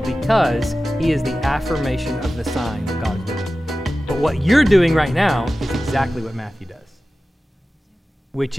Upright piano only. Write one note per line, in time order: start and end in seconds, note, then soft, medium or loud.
0.03 0.16 C4 medium
0.03 0.16 E4 medium
0.03 0.17 A4 medium
0.03 0.17 C5 loud
0.21 0.26 A4 soft
0.21 0.26 C5 soft
0.43 0.57 C4 medium
0.43 0.57 E4 medium
0.43 0.57 A4 medium
0.43 0.58 C5 loud
0.83 0.97 C4 loud
0.83 0.97 E4 medium
0.83 0.98 A4 medium
0.83 0.98 C5 loud
1.24 1.38 B3 medium
1.24 1.38 D#4 medium
1.24 1.38 F#4 medium
1.24 1.39 B4 loud
1.43 1.48 F#4 soft
1.43 1.48 B4 soft
1.66 1.79 B3 medium
1.66 1.79 D#4 medium
1.66 1.79 F#4 medium
1.66 1.79 B4 loud
1.84 1.88 F#4 soft
1.84 1.88 B4 soft
2.06 2.19 B3 medium
2.06 2.19 D#4 medium
2.06 2.19 F#4 medium
2.06 2.20 B4 loud
2.46 2.59 B3 medium
2.46 2.59 D#4 medium
2.46 2.60 F#4 medium
2.46 2.60 B4 loud
2.87 3.00 B3 medium
2.87 3.00 E4 medium
2.87 3.00 G4 medium
2.87 3.01 B4 loud
3.05 3.10 G4 soft
3.05 3.10 B4 soft
3.27 3.40 B3 medium
3.27 3.41 E4 medium
3.27 3.41 G4 medium
3.27 3.41 B4 loud
3.46 3.50 G4 soft
3.46 3.50 B4 soft
3.67 3.81 B3 medium
3.67 3.81 E4 medium
3.67 3.81 G4 medium
3.67 3.81 B4 loud
4.08 4.21 B3 loud
4.08 4.21 E4 loud
4.08 4.21 G4 medium
4.08 4.22 B4 loud
4.47 4.61 B3 loud
4.47 4.61 E4 medium
4.47 4.62 G4 medium
4.47 4.62 B4 loud
4.66 4.71 G4 soft
4.66 4.71 B4 soft
4.88 5.02 B3 medium
4.88 5.02 E4 medium
4.88 5.02 G4 medium
4.88 5.02 B4 loud
5.29 5.42 B3 medium
5.29 5.42 E4 medium
5.29 5.43 G4 medium
5.29 5.43 B4 loud
5.69 5.82 B3 medium
5.69 5.83 E4 medium
5.69 5.83 G4 medium
5.69 5.83 B4 loud
5.87 6.04 B3 medium
5.87 6.04 E4 medium
5.87 6.05 G4 medium
5.87 6.05 B4 loud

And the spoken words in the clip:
because he is the affirmation of the sign that God is with us. But what you're doing right now is exactly what Matthew does, which